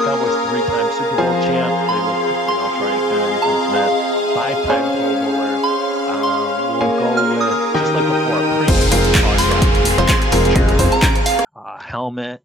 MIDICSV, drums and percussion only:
0, 0, Header, 1, 2, 480
1, 0, Start_track
1, 0, Key_signature, -4, "minor"
1, 0, Tempo, 468750
1, 1210, Time_signature, 4, 2, 24, 8
1, 11723, End_track
2, 0, Start_track
2, 0, Title_t, "Drums"
2, 8890, Note_on_c, 9, 36, 114
2, 8890, Note_on_c, 9, 42, 84
2, 8890, Note_on_c, 9, 49, 103
2, 8992, Note_off_c, 9, 36, 0
2, 8992, Note_off_c, 9, 42, 0
2, 8992, Note_off_c, 9, 49, 0
2, 9023, Note_on_c, 9, 46, 60
2, 9125, Note_off_c, 9, 46, 0
2, 9130, Note_on_c, 9, 46, 108
2, 9232, Note_off_c, 9, 46, 0
2, 9263, Note_on_c, 9, 42, 52
2, 9365, Note_off_c, 9, 42, 0
2, 9368, Note_on_c, 9, 39, 118
2, 9370, Note_on_c, 9, 36, 125
2, 9370, Note_on_c, 9, 42, 80
2, 9470, Note_off_c, 9, 39, 0
2, 9472, Note_off_c, 9, 36, 0
2, 9472, Note_off_c, 9, 42, 0
2, 9610, Note_on_c, 9, 46, 106
2, 9712, Note_off_c, 9, 46, 0
2, 9743, Note_on_c, 9, 37, 84
2, 9743, Note_on_c, 9, 42, 56
2, 9845, Note_off_c, 9, 37, 0
2, 9845, Note_off_c, 9, 42, 0
2, 9850, Note_on_c, 9, 36, 119
2, 9850, Note_on_c, 9, 42, 84
2, 9952, Note_off_c, 9, 36, 0
2, 9952, Note_off_c, 9, 42, 0
2, 9983, Note_on_c, 9, 42, 38
2, 10085, Note_off_c, 9, 42, 0
2, 10090, Note_on_c, 9, 46, 103
2, 10192, Note_off_c, 9, 46, 0
2, 10222, Note_on_c, 9, 42, 55
2, 10325, Note_off_c, 9, 42, 0
2, 10328, Note_on_c, 9, 39, 127
2, 10330, Note_on_c, 9, 36, 121
2, 10330, Note_on_c, 9, 42, 85
2, 10430, Note_off_c, 9, 39, 0
2, 10432, Note_off_c, 9, 36, 0
2, 10432, Note_off_c, 9, 42, 0
2, 10463, Note_on_c, 9, 42, 37
2, 10565, Note_off_c, 9, 42, 0
2, 10570, Note_on_c, 9, 46, 107
2, 10672, Note_off_c, 9, 46, 0
2, 10703, Note_on_c, 9, 42, 54
2, 10805, Note_off_c, 9, 42, 0
2, 10810, Note_on_c, 9, 36, 121
2, 10810, Note_on_c, 9, 42, 82
2, 10912, Note_off_c, 9, 36, 0
2, 10912, Note_off_c, 9, 42, 0
2, 10942, Note_on_c, 9, 42, 36
2, 11045, Note_off_c, 9, 42, 0
2, 11049, Note_on_c, 9, 46, 112
2, 11050, Note_on_c, 9, 36, 61
2, 11152, Note_off_c, 9, 36, 0
2, 11152, Note_off_c, 9, 46, 0
2, 11183, Note_on_c, 9, 42, 52
2, 11285, Note_off_c, 9, 42, 0
2, 11288, Note_on_c, 9, 39, 124
2, 11290, Note_on_c, 9, 36, 124
2, 11290, Note_on_c, 9, 42, 79
2, 11390, Note_off_c, 9, 39, 0
2, 11392, Note_off_c, 9, 36, 0
2, 11392, Note_off_c, 9, 42, 0
2, 11423, Note_on_c, 9, 42, 37
2, 11525, Note_off_c, 9, 42, 0
2, 11530, Note_on_c, 9, 46, 111
2, 11632, Note_off_c, 9, 46, 0
2, 11663, Note_on_c, 9, 37, 83
2, 11663, Note_on_c, 9, 42, 56
2, 11723, Note_off_c, 9, 37, 0
2, 11723, Note_off_c, 9, 42, 0
2, 11723, End_track
0, 0, End_of_file